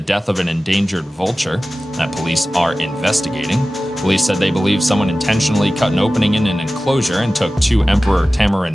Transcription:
0.35 D3 B3 C#4 A4, shaker
0.72 shaker
0.95 shaker
1.26 shaker
1.62 shaker
1.71 shaker
1.93 shaker
2.16 shaker
2.54 shaker
2.76 shaker
3.07 shaker
3.43 shaker
3.52 shaker
3.74 shaker
3.96 D4, shaker
4.34 shaker
4.56 shaker
4.87 shaker
5.24 shaker
5.32 shaker
5.55 shaker
5.78 shaker
6.14 shaker
6.37 shaker
6.68 shaker
7.05 shaker
7.13 shaker
7.35 shaker
7.57 B1 D3 B3 C#4 A4, kick, shaker
7.80 low bongo
7.94 low bongo, shaker
8.03 finger snap
8.17 shaker
8.25 kick

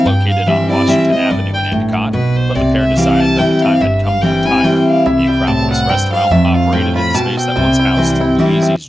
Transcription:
0.05 G2 G5
0.28 F5
0.46 E3 G3 C4 E4 E5
0.69 C4 E4 D5
0.88 E3 G3 C4 E4 E5
1.11 C4 E4 D#5
1.30 G1 G2 D5
1.54 G5
1.72 A1 A2
2.13 B1 B2 B4
2.37 C5
2.55 C2 C3 D5
2.78 E5
2.97 E3 G3 C4 E4 F5
3.20 A5
3.38 E3 G3 C4 E4 G5
3.61 C4 E4 F5
3.80 G1 G2 E5
4.04 F5
4.21 E3 G3 C4 E4 G5
4.45 C4 E4 G#5
4.63 E3 G3 C4 E4 G5
4.87 F5
5.05 C2 C3 E4 E5
5.27 G3 G5
5.47 A2 C4 A5
5.70 G3 F#5
5.89 G2 C4 G5
6.12 G3 F5
6.30 F2 A3 E5
6.54 F4 F5
6.73 A2 F3 G5
6.96 F4 B5
7.15 B2 G4 A5
7.37 C4 G5
7.56 C2 C3 G3
7.80 E4
7.97 E3 G3 C4 E4
8.20 C4 E4
8.39 E3 G3 C4 E4 G4
8.63 C4

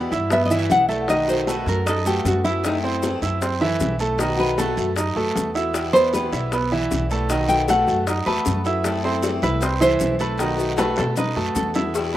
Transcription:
Already playing: B2 E3 G3 B3 E4
0.11 G2 G3 B3 E4 E5 E6, high bongo, short guiro, maracas
0.30 B3 B4 E5 B5, muted steel-string acoustic guitar stroke, high bongo, long guiro, maracas
0.46 D#5
0.50 E3 G3 B3 E4 E5, high bongo, maracas
0.59 E5
0.70 B1 F#5, high bongo, low bongo, short guiro, maracas
0.89 G3 A3 B3 E4 A4 E5 A5, short guiro, maracas
1.08 B2 D#3 A3 B3 D#4 F#4 D#5, high bongo, long guiro, maracas
1.28 D#3 A3 B3 F#4 C5, high bongo, maracas
1.47 B2 D#3 A3 B3 F#4 A4 B4 A5, high bongo, short guiro, maracas
1.66 F#2 A3 B3 F#4 A#4, high bongo, short guiro, maracas
1.86 D#4 A4 D#5 D#6, muted steel-string acoustic guitar stroke, high bongo, long guiro, maracas
2.06 A3 B3 F#4 G4 A4 A5, high bongo, maracas
2.25 F#2 F#4, high bongo, low bongo, short guiro, maracas
2.44 A3 B3 E4 F#4 E5 E6, short guiro, maracas
2.63 E3 A3 C4 D#4 E4, high bongo, long guiro, maracas
2.84 A3 C4 E4 C5 C6, high bongo
3.03 E3 A3 C4 E4, high bongo, short guiro, maracas
3.22 F#2 A3 C4 E4 E5 E6, high bongo, short guiro, maracas
3.41 C4 C5 C6, muted steel-string acoustic guitar stroke, high bongo, long guiro, maracas
3.59 E3 A3 C4 E4 E5, high bongo
3.80 B1, high bongo, low bongo, short guiro, maracas
3.99 A3 C4 E4 A4 A5, short guiro, maracas
4.18 B2 D#3 A3 B3 D#4 F#4 D#5, high bongo, long guiro, maracas
4.37 D#3 A3 B3 F#4 B4, high bongo
4.57 B2 D#3 A3 B3 F#4 A4 A5, high bongo, short guiro, maracas
4.76 F#2 A3 B3 F#4, high bongo, short guiro, maracas
4.95 D#4 D#5 D#6, muted steel-string acoustic guitar stroke, high bongo, long guiro, maracas
5.15 F#2 A3 B3 F#4 A4 A5, high bongo
5.35 E2, high bongo, low bongo, short guiro, maracas
5.54 A3 B3 E4 F#4 E5 E6, short guiro, maracas
5.73 B2 E3 G3 B3 E4, high bongo, long guiro, maracas
5.93 E3 G3 B3 E4 B4 C5 B5, high bongo, maracas
6.13 B2 E3 G3 B3 E4 B4, high bongo, short guiro, maracas
6.32 B1 G3 B3 E4 E5 E6, high bongo, short guiro, maracas
6.52 B3 B4 B5, muted steel-string acoustic guitar stroke, high bongo, long guiro, maracas
6.71 E3 G3 B3 E4 E5, high bongo
6.91 B1, high bongo, low bongo, short guiro, maracas
7.09 G3 A3 B3 E4 A4 A5, short guiro, maracas
7.29 B2 D#3 A3 B3 D#4 F#4 D#5, high bongo, long guiro, maracas
7.47 D#3 A3 B3 F#4 G5, high bongo, maracas
7.68 B2 D#3 A3 B3 F#4 A4 F#5 A5, high bongo, short guiro, maracas
7.87 F#2 A3 B3 F#4, high bongo, short guiro, maracas
8.07 D#4 D#5 D#6, muted steel-string acoustic guitar stroke, high bongo, long guiro, maracas
8.26 E2 A3 B3 F#4 A4 B4 A5, high bongo
8.45 F#2, high bongo, low bongo, short guiro, maracas
8.64 A3 B3 E4 F#4 E5 E6, short guiro, maracas
8.84 E3 A3 C4 E4 A4, high bongo, long guiro, maracas
9.04 A3 C4 E4 C5 C6, high bongo
9.22 E3 A3 C4 E4, high bongo, short guiro, maracas
9.42 C2 A3 C4 E4 B4 E5 E6, high bongo, short guiro, maracas
9.61 C4 C5 C6, muted steel-string acoustic guitar stroke, high bongo, long guiro, maracas
9.80 E3 A3 C4 E4 C5 E5, high bongo, maracas
9.99 B1, high bongo, low bongo, short guiro, maracas
10.19 A3 C4 E4 A4 B4 A5, short guiro, maracas
10.37 B2 D#3 A3 B3 D#4 F#4 D#5, high bongo, long guiro, maracas
10.56 D#3 A3 B3 F#4, high bongo, maracas
10.76 B2 D#3 A3 B3 F#4 A4 B4 A5, high bongo, short guiro, maracas
10.96 B2 A3 B3 F#4 A4, high bongo, short guiro, maracas
11.16 D#4 B4 D#5 D#6, muted steel-string acoustic guitar stroke, low bongo, long guiro, maracas
11.36 F#2 A3 B3 F#4 A4 A5
11.55 E2 A4, low bongo, short guiro, maracas
11.74 A3 B3 E4 F#4 E5 E6, low bongo, short guiro, maracas
11.94 B2 E3 G3 B3 E4, cowbell, long guiro, maracas
12.13 E4

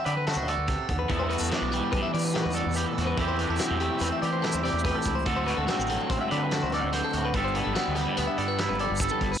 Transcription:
Already playing: D3 F#3 C4 F#4
0.05 D3 B4 D5, closed hi-hat
0.17 B4
0.27 F#4 A4, snare, closed hi-hat
0.36 D2 C5
0.48 A4 D5, closed hi-hat
0.57 D2
0.67 C3 B4, kick, snare, closed hi-hat
0.78 A4
0.89 D#2 D3, kick, closed hi-hat
0.99 B4
1.09 E2 E3 G3 B3 A4, kick, closed hi-hat
1.13 E4
1.19 C5
1.29 F#4 B4, closed hi-hat
1.40 E2 A4
1.50 D4 F#4, snare, closed hi-hat
1.61 B1
1.72 G3 G4, closed hi-hat
1.92 B1 D4 B4, kick, closed hi-hat
2.03 E5
2.14 E3 D5, closed hi-hat
2.24 B4
2.34 F#4 G4, snare, closed hi-hat
2.43 E2 B4
2.53 A4 D5, closed hi-hat
2.66 E2
2.75 E3 G4 B4, closed hi-hat
2.86 A4
2.98 E2 F#4, snare, closed hi-hat
3.07 B4
3.17 E2 E3 A3 C4 E4, kick, closed hi-hat
3.21 G4
3.28 C5
3.38 D4 B4, closed hi-hat
3.49 E2 E4 A4
3.59 C4 F#4, snare, closed hi-hat
3.71 E2
3.80 A3 G4, closed hi-hat
4.01 E2 C4 B4, closed hi-hat
4.12 E5
4.22 E3 G4 D5, closed hi-hat
4.33 C5
4.42 E4 A4, snare, closed hi-hat
4.53 E2 C5
4.64 G4 D5, snare, closed hi-hat
4.73 E2
4.84 E3 G4 B4, kick, closed hi-hat
4.95 A4
5.05 C#2 E4, kick, closed hi-hat
5.15 C5
5.26 D2 D3 A3 C4 A4, kick, closed hi-hat
5.30 F#4
5.37 C5
5.46 F#4 B4, closed hi-hat
5.57 D2 A4
5.67 C4 F#4, snare, closed hi-hat
5.79 A1
5.89 F#3 A4, closed hi-hat
6.10 A1 C4 C5, kick, closed hi-hat
6.21 E5
6.31 D3 B4 D5, closed hi-hat
6.43 B4
6.51 F#4 A4, snare, closed hi-hat
6.63 D2 C5
6.72 A4 D5, snare, closed hi-hat
6.83 D2
6.92 D3 B4 C5, snare, closed hi-hat
7.04 A4
7.13 D2 F#4, closed hi-hat
7.25 B4
7.33 G1 G2 D3 G3 B3 D4 G4 A4, kick, closed hi-hat
7.45 C5
7.55 E4 B4, closed hi-hat
7.64 G1 A4
7.75 B3 F#4, snare, closed hi-hat
7.88 D2
7.95 G3 G4, snare, closed hi-hat
8.17 D2 B3 B4, closed hi-hat
8.27 E5
8.38 G2 A4 D5, closed hi-hat
8.48 B4
8.58 E4 G4, snare, closed hi-hat
8.69 G1 B4
8.79 A4 D5, closed hi-hat
8.90 G1
9.00 G2 A4 B4, kick, snare, closed hi-hat
9.11 A4
9.21 G1 E4, kick, closed hi-hat
9.32 B4

